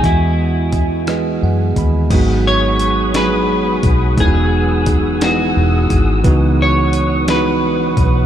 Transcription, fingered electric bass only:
X:1
M:6/8
L:1/8
Q:3/8=58
K:E
V:1 name="Fingered electric bass" clef=bass
E,,4 F,, D,, | G,,,4- G,,, B,,, | E,,,4 E,,, G,,, | C,,4- C,, B,,, |]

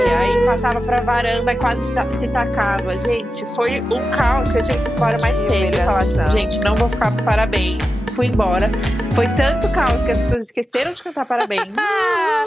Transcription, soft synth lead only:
X:1
M:4/4
L:1/16
Q:"Swing 16ths" 1/4=116
K:F#m
V:1 name="Soft synth lead"
B4 A4 B4 =c3 ^c- | c8- c3 z3 ^d2 | e4 d4 d4 B4 | ^d4 z12 |
z6 f2 e3 ^d4- d |]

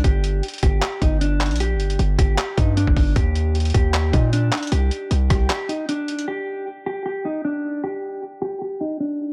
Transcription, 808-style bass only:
X:1
M:4/4
L:1/16
Q:1/4=154
K:Gm
V:1 name="808-style bass" clef=bass
G,,,4 z2 G,,,2 z2 G,,,4- G,,, B,,,- | B,,,3/2 G,,,2- G,,,/2 G,,,2 G,,,2 z2 G,,3 G,,, G,,,2 | E,,6 E,,4 B,,4 z2 | C,,2 z2 C,,2 C,,2 z8 |
z16 | z16 |]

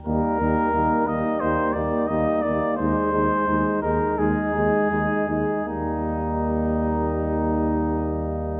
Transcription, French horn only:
X:1
M:4/4
L:1/8
Q:1/4=83
K:Eb
V:1 name="French horn"
B, B, B, B, B, B, B, B, | A, A, A, A, A, A, A, A, | B,8 |]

